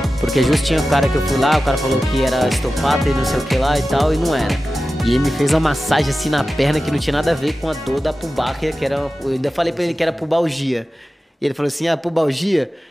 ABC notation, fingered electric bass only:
X:1
M:4/4
L:1/16
Q:"Swing 16ths" 1/4=121
K:C#dor
V:1 name="Fingered electric bass" clef=bass
C,, z2 C,, C, z D,,3 F,, A,,, z4 G,, | G,, z2 G,, G,,, z E,,3 G,, E,,, z2 C, B,,, B,,, | C,, z2 C,, C, z D,,3 F,, A,,, z4 G,, | z3 G,, G,,, z E,,3 G,, E,,, z4 B,,, |
C,, z2 C,, C, z D,,3 F,, A,,, z4 G,, | z3 G,, z2 E,,3 G,, E,,, z2 C, B,,, B,,, |]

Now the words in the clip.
Porque justo tinha um cara que eu fui lá, o cara falou que era estopata e não sei o que lá e tal, e não era. E ele me fez uma massagem assim na perna que não tinha nada a ver com a dor da pubarria, que era. Eu ainda falei pra ele que era pubalgia. E ele falou assim: ah, pubalgia?